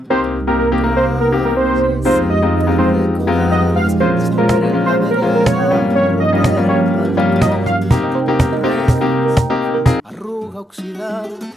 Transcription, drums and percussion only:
4.49 cajon slap
5.46 cajon slap
6.44 cajon slap
7.42 cajon slap
7.66 cajon slap
7.91 cajon bass
8.40 cajon bass, cajon slap
8.88 cajon bass
9.37 cajon bass, cajon slap
9.86 cajon bass

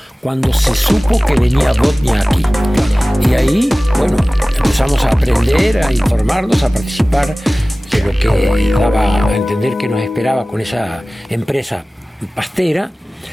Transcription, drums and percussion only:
0.43 kick, closed hi-hat
0.57 closed hi-hat
0.67 cross-stick, open hi-hat
0.90 kick, snare, closed hi-hat
1.04 closed hi-hat
1.14 open hi-hat
1.27 closed hi-hat
1.37 kick, closed hi-hat
1.51 closed hi-hat
1.61 cross-stick, open hi-hat
1.74 closed hi-hat
1.84 kick, snare, closed hi-hat
1.97 closed hi-hat
2.07 open hi-hat
2.21 open hi-hat
2.31 kick, closed hi-hat
2.44 closed hi-hat
2.54 cross-stick, open hi-hat
2.77 kick, snare, closed hi-hat
2.91 closed hi-hat
3.01 open hi-hat
3.15 closed hi-hat
3.25 kick, closed hi-hat
3.38 snare, closed hi-hat
3.48 cross-stick, open hi-hat
3.61 open hi-hat
3.71 kick, snare, closed hi-hat
3.85 closed hi-hat
3.95 open hi-hat
4.08 closed hi-hat
4.18 kick, closed hi-hat
4.32 closed hi-hat
4.42 cross-stick, open hi-hat
4.65 kick, snare, closed hi-hat
4.79 closed hi-hat
4.89 open hi-hat
5.02 closed hi-hat
5.12 kick, closed hi-hat
5.26 closed hi-hat
5.35 cross-stick, open hi-hat
5.49 closed hi-hat
5.59 kick, snare, closed hi-hat
5.72 closed hi-hat
5.82 open hi-hat
5.96 open hi-hat
6.06 kick, closed hi-hat
6.19 closed hi-hat
6.29 cross-stick, open hi-hat
6.52 kick, snare, closed hi-hat
6.66 closed hi-hat
6.76 open hi-hat
6.90 closed hi-hat
7.00 kick, closed hi-hat
7.13 snare, closed hi-hat
7.23 cross-stick, open hi-hat
7.37 open hi-hat
7.46 kick, snare, closed hi-hat
7.60 closed hi-hat
7.70 open hi-hat
7.83 closed hi-hat
7.93 kick, clap, floor tom

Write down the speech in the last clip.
cuando se supo que venía Botnia aquí. Claro. Y ahí, bueno, empezamos a aprender, a informarnos, a participar de lo que daba a entender que nos esperaba con esa empresa pastera.